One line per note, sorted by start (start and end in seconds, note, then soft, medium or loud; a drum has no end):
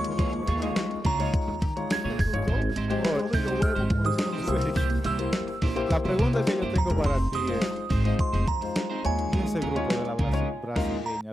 0.00 0.11 D#2 loud
0.00 0.47 G#3 medium
0.00 0.48 D#4 medium
0.00 0.48 F4 medium
0.00 0.48 C#5 medium
0.00 1.09 C#6 medium
0.04 muted clean electric guitar stroke medium
0.04 closed hi-hat medium
0.18 0.40 D#2 medium
0.18 0.40 A#3 medium
0.18 0.33 F4 medium
0.18 0.32 G#4 medium
0.18 0.31 C#5 medium
0.18 kick loud
0.18 closed hi-hat medium
0.33 muted clean electric guitar stroke soft
0.33 closed hi-hat soft
0.47 0.68 D#2 loud
0.47 0.62 A#3 medium
0.47 0.61 F4 medium
0.47 0.61 G#4 medium
0.47 0.60 C#5 medium
0.47 closed hi-hat medium
0.61 0.95 G#3 medium
0.61 0.75 A#3 medium
0.61 0.95 D#4 medium
0.61 0.96 F4 medium
0.61 0.75 F4 medium
0.61 0.76 G#4 soft
0.61 0.76 C#5 medium
0.61 0.96 D#5 medium
0.61 closed hi-hat medium
0.76 muted clean electric guitar stroke soft
0.76 snare loud
0.76 closed hi-hat medium
0.90 muted clean electric guitar stroke soft
0.90 closed hi-hat soft
1.04 1.26 C#2 medium
1.04 1.19 A#3 medium
1.04 1.19 F4 medium
1.04 1.18 G#4 medium
1.04 1.18 C#5 loud
1.04 1.94 A#5 medium
1.04 kick medium
1.04 closed hi-hat medium
1.19 1.53 G#3 medium
1.19 1.32 A#3 medium
1.19 1.53 D#4 medium
1.19 1.53 F4 medium
1.19 1.33 F4 medium
1.19 1.33 G#4 medium
1.19 1.33 C#5 medium
1.19 1.53 C#5 medium
1.19 closed hi-hat soft
1.33 muted clean electric guitar stroke soft
1.33 kick loud
1.33 closed hi-hat medium
1.48 1.58 D#2 medium
1.48 muted clean electric guitar stroke soft
1.62 1.83 D#3 loud
1.62 kick medium
1.62 closed hi-hat medium
1.76 2.10 G#3 medium
1.76 2.10 D#4 medium
1.76 2.10 F4 medium
1.76 2.10 C#5 medium
1.76 muted clean electric guitar stroke soft
1.76 closed hi-hat soft
1.90 2.19 G#6 loud
1.90 muted clean electric guitar stroke soft
1.90 snare loud
1.90 closed hi-hat medium
2.04 2.15 A#2 medium
2.04 2.18 A#3 medium
2.04 2.18 F4 medium
2.04 2.19 G#4 medium
2.04 2.19 C#5 medium
2.19 2.30 F#1 medium
2.19 3.37 G#6 loud
2.19 muted clean electric guitar stroke soft
2.19 kick medium
2.19 open hi-hat medium
2.33 2.44 G1 medium
2.33 2.47 G#3 medium
2.33 2.48 D#4 medium
2.33 2.48 F4 medium
2.33 2.48 C#5 medium
2.33 muted clean electric guitar stroke soft
2.33 closed hi-hat medium
2.48 2.68 G#1 loud
2.48 2.69 C4 medium
2.48 2.62 D#4 medium
2.48 2.61 G4 medium
2.48 2.61 C5 loud
2.48 kick loud
2.48 closed hi-hat medium
2.62 muted clean electric guitar stroke medium
2.62 closed hi-hat soft
2.76 2.97 G#1 medium
2.76 2.91 C4 medium
2.76 2.90 D#4 medium
2.76 2.90 G4 medium
2.76 2.89 C5 medium
2.76 closed hi-hat medium
2.90 3.24 G#3 loud
2.90 3.03 C4 soft
2.90 3.24 D#4 medium
2.90 3.04 D#4 medium
2.90 3.24 G4 medium
2.90 3.04 G4 medium
2.90 3.04 C5 medium
2.90 3.24 C5 loud
2.90 closed hi-hat medium
3.04 muted clean electric guitar stroke soft
3.04 snare loud
3.04 closed hi-hat medium
3.19 muted clean electric guitar stroke soft
3.19 closed hi-hat soft
3.33 3.54 C2 medium
3.33 3.48 C4 medium
3.33 3.47 D#4 medium
3.33 3.47 G4 medium
3.33 3.46 C5 medium
3.33 3.63 G6 medium
3.33 kick medium
3.33 open hi-hat medium
3.47 3.81 G#3 medium
3.47 3.60 C4 medium
3.47 3.81 D#4 medium
3.47 3.61 D#4 medium
3.47 3.81 G4 medium
3.47 3.61 G4 medium
3.47 3.62 C5 medium
3.47 3.81 C5 medium
3.47 closed hi-hat medium
3.61 4.06 F6 medium
3.61 muted clean electric guitar stroke soft
3.61 kick loud
3.61 closed hi-hat medium
3.75 3.87 G#1 medium
3.75 3.89 C4 medium
3.75 3.90 D#4 medium
3.75 3.90 G4 medium
3.75 3.90 C5 medium
3.75 closed hi-hat soft
3.90 4.11 G#2 medium
3.90 muted clean electric guitar stroke soft
3.90 kick medium
3.90 closed hi-hat medium
4.04 4.38 G#3 medium
4.04 4.38 D#4 medium
4.04 4.38 G4 medium
4.04 4.38 C5 medium
4.04 4.49 D#6 loud
4.04 muted clean electric guitar stroke medium
4.04 closed hi-hat soft
4.18 muted clean electric guitar stroke soft
4.18 snare loud
4.18 closed hi-hat medium
4.33 4.47 C4 medium
4.33 4.47 D#4 medium
4.33 4.47 G4 medium
4.33 4.47 C5 medium
4.47 4.68 C2 medium
4.47 5.04 A#3 medium
4.47 5.05 E4 medium
4.47 5.05 G4 medium
4.47 5.05 C5 medium
4.47 4.77 E6 medium
4.47 muted clean electric guitar stroke soft
4.47 closed hi-hat medium
4.61 muted clean electric guitar stroke soft
4.61 closed hi-hat medium
4.75 4.97 C2 loud
4.75 4.97 A#3 medium
4.75 4.90 E4 medium
4.75 4.89 G4 medium
4.75 4.89 C5 loud
4.75 4.90 G6 loud
4.75 kick loud
4.75 closed hi-hat medium
4.90 muted clean electric guitar stroke soft
4.90 closed hi-hat soft
5.04 5.26 C2 loud
5.04 5.19 A#3 medium
5.04 5.19 E4 medium
5.04 5.18 G4 medium
5.04 5.17 C5 medium
5.04 6.16 E6 medium
5.04 closed hi-hat medium
5.18 5.52 A#3 medium
5.18 5.32 A#3 soft
5.18 5.52 E4 medium
5.18 5.33 E4 medium
5.18 5.33 G4 medium
5.18 5.53 G4 medium
5.18 5.33 C5 medium
5.18 5.53 C5 medium
5.18 closed hi-hat medium
5.33 muted clean electric guitar stroke soft
5.33 snare loud
5.33 closed hi-hat loud
5.47 muted clean electric guitar stroke soft
5.47 closed hi-hat soft
5.62 5.83 A#1 medium
5.62 5.77 A#3 medium
5.62 5.76 E4 medium
5.62 5.75 G4 medium
5.62 5.75 C5 medium
5.62 kick medium
5.62 open hi-hat medium
5.76 6.09 A#3 medium
5.76 5.89 A#3 medium
5.76 6.10 E4 medium
5.76 5.90 E4 medium
5.76 6.10 G4 medium
5.76 5.90 G4 medium
5.76 5.90 C5 medium
5.76 6.10 C5 loud
5.76 closed hi-hat soft
5.90 muted clean electric guitar stroke soft
5.90 kick loud
5.90 closed hi-hat loud
6.05 6.15 C2 medium
6.05 6.18 A#3 medium
6.05 6.18 E4 medium
6.05 6.19 G4 medium
6.05 6.20 C5 medium
6.05 closed hi-hat soft
6.19 6.40 C3 medium
6.19 6.40 A#3 medium
6.19 6.34 E4 medium
6.19 6.33 G4 medium
6.19 6.32 C5 medium
6.19 kick medium
6.19 closed hi-hat medium
6.33 6.67 A#3 medium
6.33 6.67 E4 medium
6.33 6.67 G4 medium
6.33 6.67 C5 medium
6.33 muted clean electric guitar stroke soft
6.33 closed hi-hat soft
6.47 muted clean electric guitar stroke soft
6.47 snare loud
6.47 closed hi-hat medium
6.62 6.72 G2 medium
6.62 6.75 A#3 medium
6.62 6.75 E4 medium
6.62 6.76 G4 medium
6.62 6.76 C5 medium
6.76 6.86 D#1 loud
6.76 7.04 A#5 medium
6.76 muted clean electric guitar stroke soft
6.76 kick medium
6.76 closed hi-hat medium
6.90 7.01 E1 medium
6.90 7.05 A#3 medium
6.90 7.05 E4 medium
6.90 7.05 G4 medium
6.90 7.05 A#4 medium
6.90 muted clean electric guitar stroke soft
6.90 closed hi-hat medium
7.04 7.25 F1 loud
7.04 7.26 C4 medium
7.04 7.19 D#4 loud
7.04 7.19 G#4 loud
7.04 7.18 C5 loud
7.04 7.35 C6 loud
7.04 kick loud
7.04 closed hi-hat medium
7.18 muted clean electric guitar stroke soft
7.18 closed hi-hat soft
7.33 7.54 F1 medium
7.33 7.48 C4 medium
7.33 7.47 D#4 medium
7.33 7.47 G#4 medium
7.33 7.46 C5 medium
7.33 8.22 D#6 loud
7.33 closed hi-hat medium
7.47 7.81 G#3 medium
7.47 7.60 C4 soft
7.47 7.81 D#4 medium
7.47 7.61 D#4 medium
7.47 7.81 F4 medium
7.47 7.61 G#4 medium
7.47 7.62 C5 medium
7.47 7.81 C5 medium
7.47 closed hi-hat medium
7.62 muted clean electric guitar stroke soft
7.62 snare loud
7.62 closed hi-hat medium
7.76 muted clean electric guitar stroke soft
7.76 closed hi-hat soft
7.90 8.11 G#1 loud
7.90 8.05 C4 medium
7.90 8.04 D#4 medium
7.90 8.04 G#4 medium
7.90 8.03 C5 medium
7.90 kick medium
7.90 open hi-hat medium
8.04 8.38 G#3 medium
8.04 8.17 C4 medium
8.04 8.38 D#4 medium
8.04 8.18 D#4 medium
8.04 8.38 F4 medium
8.04 8.18 G#4 medium
8.04 8.19 C5 medium
8.04 8.39 C5 medium
8.04 closed hi-hat soft
8.19 8.49 C6 medium
8.19 muted clean electric guitar stroke soft
8.19 kick loud
8.19 closed hi-hat medium
8.33 8.44 F1 loud
8.33 8.46 C4 medium
8.33 8.46 D#4 medium
8.33 8.47 G#4 medium
8.33 8.47 C5 medium
8.33 closed hi-hat soft
8.47 8.68 F2 loud
8.47 9.07 A#5 medium
8.47 muted clean electric guitar stroke soft
8.47 kick medium
8.47 closed hi-hat medium
8.61 8.95 G#3 medium
8.61 8.95 D#4 medium
8.61 8.95 F4 medium
8.61 8.96 C5 medium
8.61 muted clean electric guitar stroke soft
8.61 closed hi-hat soft
8.75 muted clean electric guitar stroke soft
8.75 snare loud
8.75 closed hi-hat medium
8.90 9.04 C4 medium
8.90 9.04 D#4 medium
8.90 9.05 G#4 medium
8.90 9.05 C5 medium
9.04 9.26 D#2 medium
9.04 9.62 G#3 medium
9.04 9.62 D#4 medium
9.04 9.62 F4 medium
9.04 9.62 C#5 medium
9.04 11.01 G#5 medium
9.04 muted clean electric guitar stroke soft
9.04 closed hi-hat medium
9.18 muted clean electric guitar stroke soft
9.18 closed hi-hat medium
9.32 9.54 D#2 loud
9.32 9.54 G#3 medium
9.32 9.47 C#4 medium
9.32 9.46 F4 loud
9.32 9.46 A#4 medium
9.32 kick loud
9.32 closed hi-hat medium
9.47 muted clean electric guitar stroke soft
9.47 closed hi-hat soft
9.61 9.83 D#2 loud
9.61 9.76 G#3 medium
9.61 9.76 C#4 medium
9.61 9.75 F4 medium
9.61 9.74 A#4 medium
9.61 closed hi-hat medium
9.75 10.09 G#3 medium
9.75 9.89 G#3 soft
9.75 9.89 C#4 medium
9.75 10.09 D#4 medium
9.75 10.10 F4 medium
9.75 9.90 F4 medium
9.75 9.90 A#4 medium
9.75 10.10 C#5 loud
9.75 closed hi-hat medium
9.90 snare loud
9.90 closed hi-hat medium
10.04 muted clean electric guitar stroke soft
10.04 closed hi-hat soft
10.19 10.40 C#2 medium
10.19 10.34 G#3 medium
10.19 10.33 C#4 medium
10.19 10.33 F4 medium
10.19 10.32 A#4 medium
10.19 kick medium
10.19 closed hi-hat medium
10.33 10.47 G#3 medium
10.33 10.48 G#3 medium
10.33 10.48 C#4 medium
10.33 10.47 D#4 medium
10.33 10.48 F4 medium
10.33 10.47 A#4 medium
10.33 10.48 C#5 medium
10.33 closed hi-hat soft
10.76 10.96 D#2 loud
10.76 10.95 G#3 loud
10.76 10.96 G#3 loud
10.76 10.96 C#4 medium
10.76 10.96 D#4 loud
10.76 10.96 F4 loud
10.76 10.95 A#4 loud
10.76 10.96 A#4 loud
10.76 kick loud
10.76 snare loud
10.76 crash medium
11.06 11.21 A#5 medium